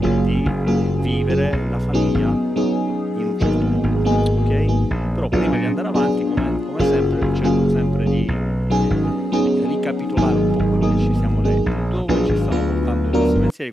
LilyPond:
<<
  \new Staff \with { instrumentName = "FM electric piano" } { \time 4/4 \key fis \major \tempo 4 = 71 <fis ais cis' eis' gis'>8. <fis ais cis' eis' gis'>8. <fis ais cis' eis' gis'>16 r8 <fis b cis' dis' gis'>8. <fis b cis' dis' gis'>4 | <fis ais b dis' gis'>8. <fis ais b dis' gis'>8. <fis ais b dis' gis'>16 r8 <fis b d' eis' gis'>8. <fis b d' eis' gis'>4 | <fis ais cis' eis' gis'>8. <fis ais cis' eis' gis'>8. <fis ais cis' eis' gis'>16 r8 <fis b cis' dis' gis'>8. <fis b cis' dis' gis'>4 | <fis ais b dis' gis'>8. <fis ais b dis' gis'>8. <fis ais b dis' gis'>16 r8 <fis b d' eis' gis'>8 <fis b d' eis' b'>8. <fis b d' eis' ais'>8 | }
  \new Staff \with { instrumentName = "Slap bass" } { \clef bass \time 4/4 \key fis \major fis,,8 fis,,4~ fis,,16 b,,8. gis,,16 r4 r16 | gis,,8 gis,,4~ gis,,16 ais,,8 ais,,16 ais,16 r8. ais,,16 r16 | fis,,8 fis,,4~ fis,,16 b,,8. gis,,16 r4 r16 | gis,,8 gis,,4~ gis,,16 ais,,8 ais,,16 gis,,16 d,4 gis,,16 | }
>>